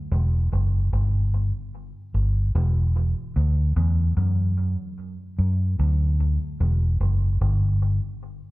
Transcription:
0, 0, Header, 1, 2, 480
1, 0, Start_track
1, 0, Key_signature, 1, "minor"
1, 0, Tempo, 809717
1, 63, Time_signature, 4, 2, 24, 8
1, 5045, End_track
2, 0, Start_track
2, 0, Title_t, "Fingered electric bass"
2, 0, Program_c, 0, 33
2, 69, Note_on_c, 0, 28, 108
2, 295, Note_off_c, 0, 28, 0
2, 312, Note_on_c, 0, 30, 97
2, 537, Note_off_c, 0, 30, 0
2, 550, Note_on_c, 0, 31, 95
2, 893, Note_off_c, 0, 31, 0
2, 1271, Note_on_c, 0, 31, 93
2, 1497, Note_off_c, 0, 31, 0
2, 1512, Note_on_c, 0, 28, 109
2, 1854, Note_off_c, 0, 28, 0
2, 1993, Note_on_c, 0, 38, 103
2, 2218, Note_off_c, 0, 38, 0
2, 2231, Note_on_c, 0, 40, 102
2, 2457, Note_off_c, 0, 40, 0
2, 2471, Note_on_c, 0, 42, 98
2, 2814, Note_off_c, 0, 42, 0
2, 3193, Note_on_c, 0, 42, 86
2, 3418, Note_off_c, 0, 42, 0
2, 3434, Note_on_c, 0, 38, 99
2, 3776, Note_off_c, 0, 38, 0
2, 3915, Note_on_c, 0, 28, 112
2, 4140, Note_off_c, 0, 28, 0
2, 4152, Note_on_c, 0, 30, 87
2, 4378, Note_off_c, 0, 30, 0
2, 4394, Note_on_c, 0, 31, 98
2, 4736, Note_off_c, 0, 31, 0
2, 5045, End_track
0, 0, End_of_file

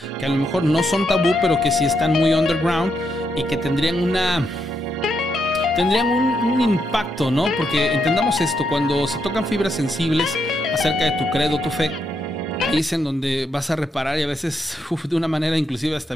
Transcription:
0, 0, Header, 1, 3, 480
1, 0, Start_track
1, 0, Key_signature, -5, "minor"
1, 0, Tempo, 606673
1, 847, Time_signature, 4, 2, 24, 8
1, 10115, End_track
2, 0, Start_track
2, 0, Title_t, "Lead electric guitar"
2, 0, Program_c, 0, 29
2, 619, Note_on_c, 0, 70, 89
2, 741, Note_off_c, 0, 70, 0
2, 741, Note_on_c, 0, 73, 73
2, 851, Note_off_c, 0, 73, 0
2, 861, Note_on_c, 0, 75, 79
2, 971, Note_off_c, 0, 75, 0
2, 985, Note_on_c, 0, 77, 91
2, 1676, Note_off_c, 0, 77, 0
2, 1699, Note_on_c, 0, 75, 75
2, 1927, Note_off_c, 0, 75, 0
2, 1944, Note_on_c, 0, 73, 77
2, 2066, Note_off_c, 0, 73, 0
2, 2066, Note_on_c, 0, 70, 87
2, 3467, Note_off_c, 0, 70, 0
2, 3987, Note_on_c, 0, 70, 92
2, 4096, Note_off_c, 0, 70, 0
2, 4104, Note_on_c, 0, 73, 89
2, 4228, Note_off_c, 0, 73, 0
2, 4228, Note_on_c, 0, 75, 92
2, 4452, Note_off_c, 0, 75, 0
2, 4463, Note_on_c, 0, 77, 88
2, 4588, Note_off_c, 0, 77, 0
2, 4588, Note_on_c, 0, 80, 87
2, 4705, Note_off_c, 0, 80, 0
2, 4705, Note_on_c, 0, 82, 101
2, 5630, Note_off_c, 0, 82, 0
2, 5905, Note_on_c, 0, 70, 94
2, 6025, Note_off_c, 0, 70, 0
2, 6025, Note_on_c, 0, 73, 83
2, 6148, Note_off_c, 0, 73, 0
2, 6148, Note_on_c, 0, 75, 90
2, 6372, Note_off_c, 0, 75, 0
2, 6386, Note_on_c, 0, 77, 81
2, 6496, Note_off_c, 0, 77, 0
2, 6505, Note_on_c, 0, 80, 81
2, 6624, Note_off_c, 0, 80, 0
2, 6624, Note_on_c, 0, 82, 88
2, 7548, Note_off_c, 0, 82, 0
2, 8065, Note_on_c, 0, 73, 87
2, 8175, Note_off_c, 0, 73, 0
2, 8189, Note_on_c, 0, 70, 81
2, 8296, Note_off_c, 0, 70, 0
2, 8304, Note_on_c, 0, 73, 91
2, 8422, Note_off_c, 0, 73, 0
2, 8422, Note_on_c, 0, 75, 89
2, 8547, Note_off_c, 0, 75, 0
2, 8547, Note_on_c, 0, 78, 96
2, 9469, Note_off_c, 0, 78, 0
2, 9980, Note_on_c, 0, 73, 103
2, 10091, Note_off_c, 0, 73, 0
2, 10115, End_track
3, 0, Start_track
3, 0, Title_t, "Tonewheel organ"
3, 0, Program_c, 1, 16
3, 0, Note_on_c, 1, 46, 60
3, 0, Note_on_c, 1, 56, 61
3, 0, Note_on_c, 1, 60, 60
3, 0, Note_on_c, 1, 61, 57
3, 0, Note_on_c, 1, 65, 69
3, 815, Note_off_c, 1, 46, 0
3, 815, Note_off_c, 1, 56, 0
3, 817, Note_off_c, 1, 60, 0
3, 817, Note_off_c, 1, 61, 0
3, 818, Note_off_c, 1, 65, 0
3, 845, Note_on_c, 1, 39, 64
3, 847, Note_on_c, 1, 54, 54
3, 850, Note_on_c, 1, 61, 57
3, 851, Note_on_c, 1, 58, 57
3, 852, Note_on_c, 1, 65, 69
3, 4658, Note_off_c, 1, 39, 0
3, 4659, Note_off_c, 1, 54, 0
3, 4661, Note_off_c, 1, 58, 0
3, 4661, Note_off_c, 1, 61, 0
3, 4661, Note_off_c, 1, 65, 0
3, 4689, Note_on_c, 1, 46, 64
3, 4690, Note_on_c, 1, 56, 56
3, 4693, Note_on_c, 1, 60, 62
3, 4693, Note_on_c, 1, 61, 60
3, 4695, Note_on_c, 1, 65, 70
3, 8497, Note_off_c, 1, 46, 0
3, 8497, Note_off_c, 1, 56, 0
3, 8499, Note_off_c, 1, 60, 0
3, 8499, Note_off_c, 1, 61, 0
3, 8500, Note_off_c, 1, 65, 0
3, 8530, Note_on_c, 1, 42, 67
3, 8531, Note_on_c, 1, 56, 57
3, 8532, Note_on_c, 1, 58, 59
3, 8533, Note_on_c, 1, 61, 57
3, 8536, Note_on_c, 1, 53, 68
3, 10115, Note_off_c, 1, 42, 0
3, 10115, Note_off_c, 1, 53, 0
3, 10115, Note_off_c, 1, 56, 0
3, 10115, Note_off_c, 1, 58, 0
3, 10115, Note_off_c, 1, 61, 0
3, 10115, End_track
0, 0, End_of_file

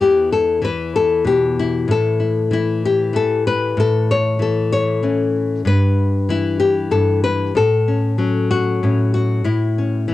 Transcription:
0, 0, Header, 1, 2, 480
1, 0, Start_track
1, 0, Tempo, 629591
1, 4, Time_signature, 6, 3, 24, 8
1, 7725, End_track
2, 0, Start_track
2, 0, Title_t, "Nylon-string guitar"
2, 0, Program_c, 0, 24
2, 0, Note_on_c, 0, 40, 75
2, 0, Note_on_c, 0, 52, 51
2, 1, Note_on_c, 0, 59, 50
2, 4, Note_on_c, 0, 67, 94
2, 5, Note_on_c, 0, 64, 49
2, 243, Note_off_c, 0, 67, 0
2, 247, Note_on_c, 0, 69, 86
2, 466, Note_off_c, 0, 52, 0
2, 469, Note_on_c, 0, 52, 67
2, 485, Note_off_c, 0, 69, 0
2, 492, Note_on_c, 0, 71, 97
2, 726, Note_off_c, 0, 71, 0
2, 729, Note_on_c, 0, 69, 92
2, 950, Note_on_c, 0, 47, 65
2, 964, Note_off_c, 0, 69, 0
2, 967, Note_on_c, 0, 67, 95
2, 1212, Note_off_c, 0, 64, 0
2, 1215, Note_on_c, 0, 64, 86
2, 1413, Note_off_c, 0, 59, 0
2, 1428, Note_off_c, 0, 40, 0
2, 1431, Note_on_c, 0, 45, 77
2, 1436, Note_off_c, 0, 47, 0
2, 1445, Note_off_c, 0, 67, 0
2, 1449, Note_off_c, 0, 64, 0
2, 1456, Note_on_c, 0, 69, 102
2, 1675, Note_on_c, 0, 64, 46
2, 1909, Note_off_c, 0, 52, 0
2, 1912, Note_on_c, 0, 52, 64
2, 1928, Note_off_c, 0, 64, 0
2, 1931, Note_on_c, 0, 64, 88
2, 2166, Note_off_c, 0, 64, 0
2, 2176, Note_on_c, 0, 67, 95
2, 2387, Note_off_c, 0, 52, 0
2, 2387, Note_on_c, 0, 52, 64
2, 2399, Note_off_c, 0, 69, 0
2, 2408, Note_on_c, 0, 69, 97
2, 2642, Note_off_c, 0, 69, 0
2, 2645, Note_on_c, 0, 71, 100
2, 2847, Note_off_c, 0, 45, 0
2, 2874, Note_on_c, 0, 45, 74
2, 2888, Note_off_c, 0, 67, 0
2, 2895, Note_on_c, 0, 69, 106
2, 3123, Note_off_c, 0, 71, 0
2, 3133, Note_on_c, 0, 73, 97
2, 3348, Note_off_c, 0, 52, 0
2, 3348, Note_on_c, 0, 52, 63
2, 3361, Note_off_c, 0, 69, 0
2, 3370, Note_on_c, 0, 69, 94
2, 3593, Note_off_c, 0, 73, 0
2, 3602, Note_on_c, 0, 73, 100
2, 3823, Note_off_c, 0, 52, 0
2, 3832, Note_on_c, 0, 52, 62
2, 3837, Note_on_c, 0, 61, 48
2, 4085, Note_off_c, 0, 69, 0
2, 4287, Note_off_c, 0, 52, 0
2, 4288, Note_off_c, 0, 45, 0
2, 4290, Note_off_c, 0, 61, 0
2, 4308, Note_on_c, 0, 43, 81
2, 4321, Note_off_c, 0, 73, 0
2, 4325, Note_on_c, 0, 71, 111
2, 4795, Note_on_c, 0, 52, 64
2, 4805, Note_on_c, 0, 64, 90
2, 5026, Note_off_c, 0, 64, 0
2, 5029, Note_on_c, 0, 67, 95
2, 5260, Note_off_c, 0, 43, 0
2, 5268, Note_on_c, 0, 43, 64
2, 5269, Note_off_c, 0, 71, 0
2, 5272, Note_on_c, 0, 69, 90
2, 5514, Note_off_c, 0, 69, 0
2, 5517, Note_on_c, 0, 71, 94
2, 5726, Note_off_c, 0, 43, 0
2, 5755, Note_off_c, 0, 67, 0
2, 5756, Note_on_c, 0, 45, 84
2, 5757, Note_off_c, 0, 52, 0
2, 5759, Note_off_c, 0, 71, 0
2, 5768, Note_on_c, 0, 69, 102
2, 6006, Note_on_c, 0, 61, 44
2, 6237, Note_on_c, 0, 54, 67
2, 6238, Note_off_c, 0, 61, 0
2, 6241, Note_on_c, 0, 61, 50
2, 6483, Note_off_c, 0, 69, 0
2, 6486, Note_on_c, 0, 66, 93
2, 6718, Note_off_c, 0, 45, 0
2, 6721, Note_off_c, 0, 61, 0
2, 6730, Note_on_c, 0, 45, 64
2, 6736, Note_on_c, 0, 61, 49
2, 6958, Note_off_c, 0, 66, 0
2, 6967, Note_on_c, 0, 66, 87
2, 7170, Note_off_c, 0, 54, 0
2, 7178, Note_off_c, 0, 45, 0
2, 7200, Note_on_c, 0, 45, 80
2, 7202, Note_off_c, 0, 61, 0
2, 7204, Note_off_c, 0, 66, 0
2, 7205, Note_on_c, 0, 64, 78
2, 7459, Note_on_c, 0, 61, 44
2, 7676, Note_off_c, 0, 61, 0
2, 7684, Note_on_c, 0, 52, 68
2, 7687, Note_on_c, 0, 61, 48
2, 7725, Note_off_c, 0, 45, 0
2, 7725, Note_off_c, 0, 52, 0
2, 7725, Note_off_c, 0, 61, 0
2, 7725, Note_off_c, 0, 64, 0
2, 7725, End_track
0, 0, End_of_file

